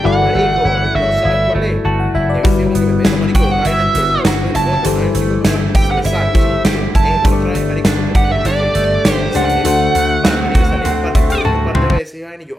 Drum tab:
HH |----------------|x-x-x-x-x-x-x-x-|x-x-x-x-x-x-x-x-|x-x-x-x-x-x-x-xx|
SD |----------------|----o-------o---|----o-------o---|----o-------o---|
T1 |----------------|----------------|----------------|----------------|
T2 |----------------|----------------|----------------|----------------|
FT |----------------|----------------|----------------|----------------|
BD |----------------|o-----o---------|------o---o---o-|o-----o---------|

HH |x-x-x-x-x-xx----|
SD |----o-----------|
T1 |------------o---|
T2 |--------------o-|
FT |---------------o|
BD |------o---o-----|